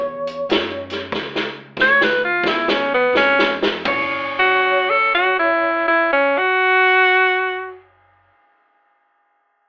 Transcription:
Already playing: upright bass E2, clean electric guitar C#5
0.27 closed hi-hat
0.49 upright bass F#2, snare, closed hi-hat
0.90 snare, closed hi-hat
1.12 upright bass C#2, kick, snare
1.35 snare
1.77 upright bass D2, kick, snare
1.81 tenor saxophone C#5
2.01 tenor saxophone B4, snare
2.24 tenor saxophone F4
2.43 upright bass E2, kick, snare
2.47 tenor saxophone E4
2.68 tenor saxophone C#4, snare
2.94 tenor saxophone B3
3.13 upright bass F2, snare
3.17 tenor saxophone C#4
3.39 snare
3.62 snare
3.85 upright bass F#1, clean electric guitar C#5, kick, floor tom, ride bell
4.39 tenor saxophone F#4
4.90 tenor saxophone A4
5.15 tenor saxophone F#4
5.39 tenor saxophone E4
5.88 tenor saxophone E4
6.13 tenor saxophone C#4
6.38 tenor saxophone F#4

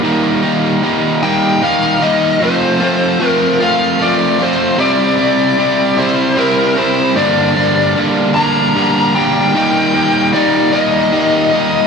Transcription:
0.03 overdriven electric guitar D#3 G3 A#3 D#4
0.42 overdriven electric guitar G3 A#3 D#4
0.82 overdriven electric guitar D#3 G3 A#3 D#4
1.22 overdriven electric guitar G3 A#3 D#4, lead electric guitar G5
1.62 overdriven electric guitar D#3 G3 A#3 D#4, lead electric guitar F5
2.01 overdriven electric guitar G3 A#3 D#4, lead electric guitar D#5
2.40 overdriven electric guitar F3 A3 C4 F4, lead electric guitar C5
2.80 overdriven electric guitar A3 C4 F4
3.20 overdriven electric guitar F3 A3 C4 F4
3.27 lead electric guitar A#4
3.60 overdriven electric guitar A3 C4 F4, lead electric guitar F5
3.99 overdriven electric guitar F3 A3 C4 F4, lead electric guitar D5
4.39 overdriven electric guitar A3 C4 F4, lead electric guitar C5
4.78 overdriven electric guitar C3 G3 C4 E4, lead electric guitar D5
5.18 overdriven electric guitar G3 C4 E4
5.58 overdriven electric guitar C3 G3 C4 E4
5.97 overdriven electric guitar G3 C4 E4, lead electric guitar C5
6.36 overdriven electric guitar C3 G3 C4 E4, lead electric guitar A#4
6.76 overdriven electric guitar G3 C4 E4, lead electric guitar C5
7.15 overdriven electric guitar G2 D3 G3 A#3 D4, lead electric guitar D5
7.56 overdriven electric guitar G3 A#3 D4
7.96 overdriven electric guitar D3 G3 A#3 D4
8.34 overdriven electric guitar A#3 D4, lead electric guitar A#5
8.39 overdriven electric guitar G3
8.75 overdriven electric guitar D3 G3 A#3 D4
9.15 overdriven electric guitar G3 A#3 D4, lead electric guitar G5
9.54 overdriven electric guitar D#3 G3 A#3 D#4
9.95 overdriven electric guitar G3 A#3 D#4
10.33 overdriven electric guitar D#3 G3 A#3 D#4, lead electric guitar D5
10.72 overdriven electric guitar G3 A#3 D#4, lead electric guitar D#5
11.12 overdriven electric guitar D#3 G3 A#3 D#4
11.53 overdriven electric guitar G3 A#3 D#4

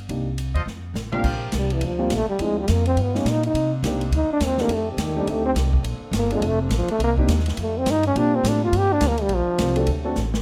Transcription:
0.09 upright bass C2, grand piano A#3 D4 D#4 G4, ride
0.38 hi-hat pedal, ride
0.54 upright bass D#2, trumpet section F4 A4 C5 D#5, ride
0.66 upright bass F2, snare
0.94 upright bass A1, snare, hi-hat pedal
1.12 grand piano A#2 G3 C4 D4 F4, trumpet section G4 A#4 C5 F5, mid tom
1.23 upright bass A#1, trombone section C3 G3 A#3 D4, kick, crash
1.52 upright bass C2, snare, hi-hat pedal, ride
1.58 trombone G3
1.70 trombone E3, ride
1.81 upright bass D2, ride
1.86 trombone F3
1.98 grand piano G3 A#3 C4 D4 F4
2.10 upright bass A#1, snare, hi-hat pedal, ride
2.14 trombone A3
2.27 trombone G3, muted upright bass stroke
2.38 upright bass D2, trombone section D3 G#3 C4 F4, grand piano F3 G#3 C4 D4 E4, ride
2.42 trombone G#3
2.59 trombone G3
2.68 upright bass F2, trombone A#3, snare, hi-hat pedal, ride
2.86 trombone C4, ride
2.96 upright bass G2, trombone section D#3 G3 B3, ride
3.02 trombone B3
3.14 grand piano G3 A#3 B3 D#4 G4, trombone C#4, snare
3.25 upright bass A#2, snare, hi-hat pedal, ride
3.30 trombone D#4
3.43 trombone D#4, ride
3.54 upright bass C3, trombone section A#3 C4 D4 D#4, ride
3.83 upright bass C2, grand piano A#3 C4 D4 D#4 G4, snare, hi-hat pedal, ride
4.01 ride
4.11 upright bass D2, ride
4.16 trombone D#4
4.32 trombone D4
4.40 upright bass D#2, snare, hi-hat pedal, ride
4.45 trombone C4
4.58 grand piano A3 C4 D4 D#4 G4, trombone A#3, snare
4.68 upright bass F2, trombone section D#3 A3 G4 D5, ride
4.74 trombone A3
4.91 trombone C3
4.97 upright bass D#2, snare, hi-hat pedal, ride
5.02 trombone D#3
5.16 trombone G3, grand piano A3 C4 D4 D#4 G4
5.26 upright bass D2, trombone A3, ride
5.46 trombone C4
5.55 upright bass C2, snare, hi-hat pedal, ride
5.73 kick
5.83 upright bass A#1, trombone section A#3 C4 D4 A4, ride
6.00 muted upright bass stroke
6.11 upright bass G1, snare, hi-hat pedal, ride
6.17 trombone A#3
6.31 trombone G#3, grand piano A#3 C4 D4 F4 A4, ride
6.41 upright bass F1, ride
6.47 trombone A3
6.62 trombone C3
6.69 upright bass A1, snare, hi-hat pedal, ride
6.76 trombone F3
6.88 trombone A3, muted upright bass stroke, ride
6.99 upright bass C2, trombone section A#3 D#4, ride
7.04 trombone A#3
7.18 grand piano A#3 C4 D4 D#4 G4, kick
7.28 upright bass D#2, snare, hi-hat pedal, ride
7.39 snare
7.46 snare, ride
7.57 upright bass F2, trombone section D#3 G3 A3 F4, ride
7.62 trombone A3
7.78 trombone C4
7.85 upright bass G2, snare, hi-hat pedal, ride
7.90 trombone D#4
8.03 trombone C#4, ride
8.16 upright bass A#2, trombone section C3 A#3 D4, grand piano A#3 C4 D4 F4 G4, trombone D4, ride
8.35 trombone C4
8.44 upright bass A2, snare, hi-hat pedal, ride
8.48 trombone D4
8.64 trombone F4
8.72 upright bass G2, ride
8.78 trombone G4
8.93 trombone D4
9.01 upright bass D2, snare, hi-hat pedal, ride
9.07 trombone A#3
9.18 ride
9.22 trombone G3
9.29 upright bass A#1, ride
9.35 trombone F3
9.47 muted upright bass stroke
9.58 upright bass C2, snare, hi-hat pedal, ride
9.76 grand piano A3 C4 D4 F#4 A4, ride
9.86 upright bass D2, trombone section F#3 A3, ride
10.04 grand piano A3 C4 D4 F#4 A4
10.16 upright bass A1, snare, hi-hat pedal
10.34 snare

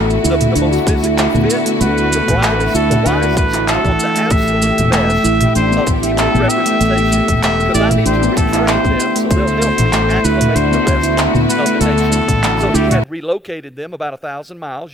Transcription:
Already playing: fretless electric bass A1, string section D3 A3 E4 F#4
0.10 shaker
0.24 fretless electric bass D2, handpan E4, shaker
0.41 mid tom, open hi-hat, shaker
0.55 fretless electric bass D2, handpan D4, open hi-hat, shaker
0.72 handpan F#4, shaker
0.87 fretless electric bass D2, kick, shaker
1.03 handpan E4, open hi-hat, shaker
1.18 clap, open hi-hat, shaker
1.34 fretless electric bass D2, handpan B3, mid tom, shaker
1.50 shaker
1.66 handpan A3, open hi-hat, shaker
1.81 fretless electric bass D2, handpan A3, muted trumpet B4, open hi-hat, shaker
1.98 shaker
2.11 handpan A3, shaker
2.28 fretless electric bass A1, kick, mid tom, open hi-hat, shaker
2.43 handpan A3, clap, open hi-hat, shaker
2.60 shaker
2.74 fretless electric bass D2, handpan E4, muted trumpet A4, shaker
2.91 mid tom, open hi-hat, shaker
3.05 fretless electric bass D2, handpan D4, muted trumpet B4, open hi-hat, shaker
3.22 handpan F#4, shaker
3.37 fretless electric bass A1, handpan A3, muted trumpet B4, kick, shaker
3.53 handpan E4, clap, open hi-hat, shaker
3.68 muted trumpet A4, clap, open hi-hat, shaker
3.84 fretless electric bass A1, handpan E3, kick, shaker
4.00 shaker
4.16 handpan A3, open hi-hat, shaker
4.30 fretless electric bass A1, handpan A3, string section A3 G4, muted trumpet E5, kick, open hi-hat, shaker
4.48 shaker
4.62 handpan A3, shaker
4.78 fretless electric bass E1, mid tom, open hi-hat, shaker
4.93 handpan A3, muted trumpet E5, clap, open hi-hat, shaker
5.10 shaker
5.24 fretless electric bass A1, handpan E4, shaker
5.41 mid tom, open hi-hat, shaker
5.55 fretless electric bass A1, handpan D4, muted trumpet C5, open hi-hat, shaker
5.72 handpan B3, shaker
5.87 fretless electric bass A1, kick, shaker
6.03 handpan E4, open hi-hat, shaker
6.18 muted trumpet A4, clap, open hi-hat, shaker
6.34 fretless electric bass A1, handpan B3, mid tom, shaker
6.49 muted trumpet E5, shaker
6.66 handpan A3, open hi-hat, shaker
6.80 fretless electric bass A1, handpan A3, open hi-hat, shaker
6.98 shaker
7.12 handpan A3, shaker
7.28 fretless electric bass E1, kick, mid tom, open hi-hat, shaker
7.43 handpan A3, muted trumpet E5, clap, open hi-hat, shaker
7.60 shaker
7.74 fretless electric bass A1, handpan E4, muted trumpet D5, shaker
7.91 mid tom, open hi-hat, shaker
8.05 fretless electric bass A1, handpan D4, muted trumpet C5, open hi-hat, shaker
8.22 handpan B3, shaker
8.37 fretless electric bass A1, muted trumpet A4, kick, shaker
8.53 handpan E4, clap, open hi-hat, shaker
8.68 muted trumpet C5, clap, open hi-hat, shaker
8.84 fretless electric bass A1, handpan B3, kick, shaker
9.00 shaker
9.16 handpan A3, open hi-hat, shaker
9.30 fretless electric bass D2, string section D3 E4 F#4, handpan A3, muted trumpet C5, kick, open hi-hat, shaker
9.48 shaker
9.62 handpan A3, shaker
9.78 fretless electric bass A1, mid tom, open hi-hat, shaker
9.93 handpan A3, clap, open hi-hat, shaker
10.10 shaker
10.24 fretless electric bass D2, handpan E4, muted trumpet B4, shaker
10.41 mid tom, open hi-hat, shaker
10.55 fretless electric bass D2, handpan D4, muted trumpet C5, open hi-hat, shaker
10.72 handpan B3, shaker
10.87 fretless electric bass D2, kick, shaker
11.03 handpan E4, open hi-hat, shaker
11.18 clap, open hi-hat, shaker
11.34 fretless electric bass D2, handpan B3, mid tom, shaker
11.50 muted trumpet B4, shaker
11.66 handpan A3, open hi-hat, shaker
11.80 fretless electric bass D2, handpan A3, muted trumpet A4, open hi-hat, shaker
11.98 shaker
12.12 handpan A3, shaker
12.28 fretless electric bass A1, kick, mid tom, open hi-hat, shaker
12.43 handpan A3, clap, open hi-hat, shaker
12.60 shaker
12.74 fretless electric bass D2, handpan E4, muted trumpet G4, shaker
12.91 muted trumpet F#4, mid tom, open hi-hat, shaker

